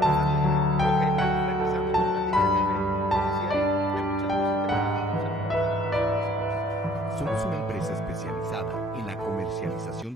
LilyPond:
<<
  \new Staff \with { instrumentName = "Grand piano" } { \time 6/8 \key d \major \tempo 4. = 50 a''4 g''8 fis''4 a''8 | b''4 a''8 d''4 g''8 | fis''4 e''8 d''4. | cis''2~ cis''8 r8 | }
  \new Staff \with { instrumentName = "Grand piano" } { \time 6/8 \key d \major d,8 fis8 a'8 fis'8 a'8 fis8 | g,8 g8 g'8 d'8 g'8 g8 | gis,8 e8 b'8 e'8 b'8 e8 | a,8 e8 a'8 e'8 a'8 e8 | }
>>